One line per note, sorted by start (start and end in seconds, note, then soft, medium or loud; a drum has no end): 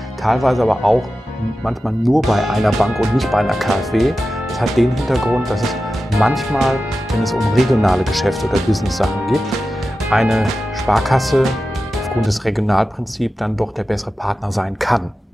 0.00 0.21 C2 medium
0.00 0.24 F#3 medium
0.00 0.11 C4 medium
0.00 0.24 C4 medium
0.00 0.11 D#4 medium
0.00 0.24 D#4 medium
0.00 0.11 F#4 medium
0.00 0.11 G#4 medium
0.00 0.25 D#5 medium
0.00 0.26 F#5 medium
0.00 1.71 G#5 medium
0.00 0.26 C6 medium
0.11 0.57 A#4 soft
0.11 0.57 D#5 medium
0.28 0.54 C#2 medium
0.28 1.04 C#3 medium
0.28 1.73 F3 medium
0.28 0.60 B3 loud
0.28 1.72 B3 medium
0.28 0.60 C#4 medium
0.28 1.73 C#4 medium
0.28 0.60 F4 medium
0.28 0.60 G#4 medium
0.28 1.25 G#4 medium
0.28 1.73 C#5 medium
0.28 1.73 F5 medium
0.28 1.73 B5 medium
0.59 0.74 D#2 medium
0.77 1.19 B1 medium
0.77 1.09 B3 medium
0.77 1.09 C#4 medium
0.77 1.09 F4 medium
0.77 1.09 B4 medium
1.26 1.53 C#2 medium
1.26 1.58 B3 medium
1.26 1.58 C#4 medium
1.26 1.55 D#4 soft
1.26 1.58 F4 medium
1.26 1.55 G#4 medium
1.26 1.58 A#4 medium
1.57 1.72 B1 medium
1.57 2.04 F4 soft
1.57 2.03 B4 medium
2.23 2.50 G#1 medium
2.23 2.99 G#2 medium
2.23 4.14 F3 medium
2.23 2.55 G#3 medium
2.23 4.14 G#3 medium
2.23 2.55 C4 medium
2.23 4.14 C4 medium
2.23 2.72 C4 medium
2.23 4.14 D#4 medium
2.23 2.55 D#4 medium
2.23 2.55 F4 medium
2.23 2.72 F4 medium
2.23 2.69 G#4 medium
2.23 4.14 G#4 medium
2.23 2.55 G#4 loud
2.23 kick loud
2.23 crash loud
2.23 tambourine medium
2.54 2.72 A#1 medium
2.54 closed hi-hat medium
2.54 tambourine medium
2.72 3.14 C2 medium
2.72 3.04 G#3 medium
2.72 3.04 C4 medium
2.72 3.66 C4 medium
2.72 3.04 D#4 medium
2.72 3.04 F4 medium
2.72 3.21 F4 medium
2.72 3.18 G#4 medium
2.72 3.04 G#4 medium
2.72 kick medium
2.72 snare loud
2.72 clap loud
2.72 closed hi-hat medium
2.72 tambourine loud
3.03 kick medium
3.03 clap medium
3.03 closed hi-hat medium
3.03 tambourine medium
3.20 3.47 G#1 loud
3.20 3.37 G#3 medium
3.20 3.37 C4 medium
3.20 3.37 D#4 medium
3.20 4.15 D#4 medium
3.20 3.37 F4 medium
3.20 3.69 F4 medium
3.20 3.37 G4 medium
3.20 3.70 C5 loud
3.20 kick loud
3.20 closed hi-hat medium
3.20 tambourine medium
3.51 3.67 A#1 medium
3.51 3.61 G#3 medium
3.51 3.61 C4 medium
3.51 3.61 D#4 medium
3.51 3.61 F4 medium
3.51 3.62 G#4 medium
3.51 closed hi-hat medium
3.51 tambourine medium
3.60 snare soft
3.68 4.11 E1 loud
3.68 4.01 G#3 medium
3.68 4.01 C4 medium
3.68 4.15 C4 medium
3.68 4.01 D#4 medium
3.68 4.01 F4 medium
3.68 4.15 F4 medium
3.68 4.01 G#4 medium
3.68 4.18 G#4 medium
3.68 snare loud
3.68 clap medium
3.68 closed hi-hat medium
3.68 tambourine medium
4.00 kick medium
4.00 snare soft
4.00 closed hi-hat medium
4.00 tambourine medium
4.17 4.44 F1 loud
4.17 6.09 F3 medium
4.17 4.49 A3 loud
4.17 6.09 A3 medium
4.17 4.49 C4 medium
4.17 5.12 C4 medium
4.17 6.09 C4 medium
4.17 4.49 D#4 medium
4.17 6.09 D#4 medium
4.17 5.12 D#4 medium
4.17 4.50 F4 medium
4.17 4.50 A4 loud
4.17 4.67 A4 medium
4.17 6.09 A4 medium
4.17 kick loud
4.17 closed hi-hat loud
4.17 tambourine medium
4.49 4.64 A1 medium
4.49 closed hi-hat medium
4.49 tambourine medium
4.66 5.08 C2 medium
4.66 4.98 A3 medium
4.66 4.98 C4 medium
4.66 4.98 D#4 medium
4.66 4.98 F4 medium
4.66 4.98 G4 medium
4.66 kick medium
4.66 snare loud
4.66 clap loud
4.66 closed hi-hat medium
4.66 tambourine loud
4.97 5.15 A#4 loud
4.97 kick medium
4.97 closed hi-hat medium
4.97 tambourine medium
5.14 5.42 A1 loud
5.14 5.31 A3 medium
5.14 5.31 C4 medium
5.14 5.63 C4 medium
5.14 5.31 D#4 medium
5.14 5.63 D#4 medium
5.14 5.32 F4 medium
5.14 5.31 A4 medium
5.14 5.45 A4 loud
5.14 kick loud
5.14 closed hi-hat medium
5.14 tambourine medium
5.45 5.61 A#1 medium
5.45 5.55 A3 medium
5.45 5.55 C4 medium
5.45 5.55 D#4 medium
5.45 5.55 F4 medium
5.45 5.55 G4 medium
5.45 5.63 A4 medium
5.45 closed hi-hat medium
5.45 tambourine medium
5.63 6.05 A1 medium
5.63 5.95 A3 medium
5.63 5.95 C4 medium
5.63 6.09 C4 medium
5.63 5.95 D#4 medium
5.63 6.09 D#4 medium
5.63 5.95 F4 medium
5.63 5.96 A4 medium
5.63 6.01 A4 loud
5.63 snare loud
5.63 clap medium
5.63 closed hi-hat medium
5.63 tambourine loud
5.94 kick medium
5.94 snare soft
5.94 closed hi-hat medium
5.94 tambourine medium
6.12 6.38 A#1 loud
6.12 6.88 A#2 medium
6.12 8.03 G#3 medium
6.12 8.02 A#3 medium
6.12 6.44 A#3 medium
6.12 8.02 D4 medium
6.12 6.61 D4 medium
6.12 6.44 D4 medium
6.12 8.03 F4 medium
6.12 6.61 F4 medium
6.12 6.44 F4 medium
6.12 6.44 G#4 medium
6.12 6.58 G#4 loud
6.12 8.02 A#4 medium
6.12 6.44 A#4 loud
6.12 kick loud
6.12 closed hi-hat loud
6.12 tambourine medium
6.43 6.58 G1 medium
6.43 closed hi-hat medium
6.43 tambourine medium
6.61 7.02 G#1 loud
6.61 6.93 A#3 medium
6.61 6.93 D4 medium
6.61 7.11 D4 medium
6.61 6.93 F4 medium
6.61 7.11 F4 medium
6.61 6.93 G#4 medium
6.61 7.07 G#4 loud
6.61 6.93 A#4 medium
6.61 kick medium
6.61 snare loud
6.61 clap loud
6.61 closed hi-hat medium
6.61 tambourine loud
6.92 kick medium
6.92 clap medium
6.92 closed hi-hat medium
6.92 tambourine medium
7.09 7.36 A#1 loud
7.09 7.26 A#3 medium
7.09 7.26 D4 medium
7.09 7.58 D4 medium
7.09 7.25 F4 medium
7.09 7.58 F4 medium
7.09 7.26 G#4 medium
7.09 7.59 A#4 loud
7.09 7.26 C5 medium
7.09 kick loud
7.09 closed hi-hat medium
7.09 tambourine medium
7.39 7.55 D2 medium
7.39 7.49 A#3 medium
7.39 7.49 D4 medium
7.39 7.49 F4 medium
7.39 7.49 G#4 medium
7.39 7.49 C5 medium
7.39 closed hi-hat medium
7.39 tambourine medium
7.57 7.99 D2 loud
7.57 7.89 A#3 medium
7.57 7.89 D4 medium
7.57 8.04 D4 medium
7.57 7.89 F4 medium
7.57 8.04 F4 medium
7.57 7.90 G#4 medium
7.57 8.07 G#4 medium
7.57 7.90 C5 medium
7.57 snare loud
7.57 clap loud
7.57 closed hi-hat medium
7.57 tambourine loud
7.88 kick medium
7.88 snare soft
7.88 closed hi-hat medium
7.88 tambourine medium
8.06 8.33 D#2 loud
8.06 8.82 D#3 medium
8.06 9.97 G3 medium
8.06 8.38 A#3 loud
8.06 9.97 A#3 medium
8.06 9.96 C#4 medium
8.06 8.38 C#4 medium
8.06 9.00 C#4 medium
8.06 9.97 D#4 medium
8.06 8.38 D#4 medium
8.06 8.38 G4 loud
8.06 9.00 G4 medium
8.06 8.14 A4 medium
8.06 8.55 A#4 loud
8.06 8.38 A#4 loud
8.06 kick loud
8.06 closed hi-hat loud
8.06 tambourine medium
8.12 9.99 A#4 medium
8.37 8.52 C#2 medium
8.37 closed hi-hat medium
8.37 tambourine medium
8.54 8.96 F2 medium
8.54 8.86 A#3 medium
8.54 8.86 C#4 medium
8.54 8.86 D#4 medium
8.54 8.86 G4 medium
8.54 8.86 C5 medium
8.54 kick medium
8.54 snare loud
8.54 clap loud
8.54 closed hi-hat medium
8.54 tambourine loud
8.86 9.03 C5 medium
8.86 kick medium
8.86 closed hi-hat medium
8.86 tambourine medium
9.02 9.30 G2 medium
9.02 9.19 A#3 medium
9.02 9.19 C#4 medium
9.02 9.51 C#4 medium
9.02 9.19 D#4 medium
9.02 9.19 G4 medium
9.02 9.51 G4 medium
9.02 9.19 A#4 medium
9.02 9.50 A#4 loud
9.02 kick loud
9.02 closed hi-hat medium
9.02 tambourine medium
9.33 9.49 G#2 medium
9.33 9.43 A#3 medium
9.33 9.43 C#4 medium
9.33 9.43 D#4 medium
9.33 9.43 G4 medium
9.33 9.43 A#4 medium
9.33 closed hi-hat medium
9.33 tambourine medium
9.44 snare soft
9.51 9.93 G1 loud
9.51 9.83 A#3 medium
9.51 9.83 C#4 medium
9.51 9.97 C#4 medium
9.51 9.83 D#4 medium
9.51 9.83 G4 medium
9.51 9.97 G4 medium
9.51 9.88 A#4 medium
9.51 9.83 C5 medium
9.51 snare loud
9.51 clap loud
9.51 closed hi-hat medium
9.51 tambourine loud
9.83 kick medium
9.83 closed hi-hat medium
9.83 tambourine medium
9.99 10.26 G#1 loud
9.99 10.75 G#2 medium
9.99 10.32 G#3 loud
9.99 11.90 G#3 medium
9.99 11.90 C4 medium
9.99 10.32 C4 medium
9.99 10.47 C4 medium
9.99 11.90 D#4 medium
9.99 10.32 D#4 medium
9.99 10.48 D#4 medium
9.99 10.32 G4 medium
9.99 10.32 G#4 loud
9.99 10.46 G#4 loud
9.99 10.08 B4 medium
9.99 11.90 G5 medium
9.99 kick loud
9.99 closed hi-hat loud
9.99 tambourine medium
10.06 11.92 C5 medium
10.31 10.46 G1 medium
10.31 closed hi-hat medium
10.31 tambourine medium
10.48 10.90 G#1 medium
10.48 10.80 G#3 medium
10.48 10.80 C4 medium
10.48 11.41 C4 medium
10.48 10.80 D#4 medium
10.48 10.96 D#4 medium
10.48 10.80 G4 medium
10.48 10.94 G#4 loud
10.48 10.80 G#4 medium
10.48 kick medium
10.48 snare loud
10.48 clap loud
10.48 closed hi-hat medium
10.48 tambourine loud
10.79 kick medium
10.79 clap medium
10.79 closed hi-hat medium
10.79 tambourine medium
10.96 11.38 C2 medium
10.96 11.13 G#3 medium
10.96 11.13 C4 medium
10.96 11.44 D#4 medium
10.96 11.13 D#4 medium
10.96 11.44 G4 medium
10.96 11.13 G4 medium
10.96 11.13 A#4 medium
10.96 11.45 C5 loud
10.96 kick loud
10.96 closed hi-hat medium
10.96 tambourine medium
11.27 11.37 G#3 medium
11.27 11.37 C4 medium
11.27 11.37 D#4 medium
11.27 11.37 G4 medium
11.27 11.37 A#4 medium
11.27 closed hi-hat medium
11.27 tambourine medium
11.44 11.87 E1 loud
11.44 11.76 G#3 medium
11.44 11.76 C4 medium
11.44 11.90 C4 medium
11.44 11.76 D#4 medium
11.44 11.90 D#4 medium
11.44 11.76 G4 medium
11.44 11.90 G4 medium
11.44 11.77 A#4 medium
11.44 snare loud
11.44 clap loud
11.44 closed hi-hat loud
11.44 tambourine loud
11.75 kick medium
11.75 closed hi-hat medium
11.75 tambourine medium
11.93 12.20 F1 loud
11.93 12.25 G#3 loud
11.93 12.27 G#3 medium
11.93 12.27 C4 medium
11.93 12.25 C4 medium
11.93 12.27 C4 medium
11.93 12.27 D#4 medium
11.93 12.25 D#4 medium
11.93 12.27 D#4 medium
11.93 12.27 F4 medium
11.93 12.25 F4 medium
11.93 12.25 G#4 loud
11.93 12.27 G#4 medium
11.93 12.27 C5 medium
11.93 kick loud
11.93 closed hi-hat loud
11.93 tambourine loud
12.23 closed hi-hat medium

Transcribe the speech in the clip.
Teilweise aber auch manchmal nur bei einer Bank und nicht bei einer KfW. Das hat den Hintergrund, dass es manchmal, wenn es um regionale Geschäfte oder Business-Sachen gibt, eine Sparkasse aufgrund des Regionalprinzips dann doch der bessere Partner sein kann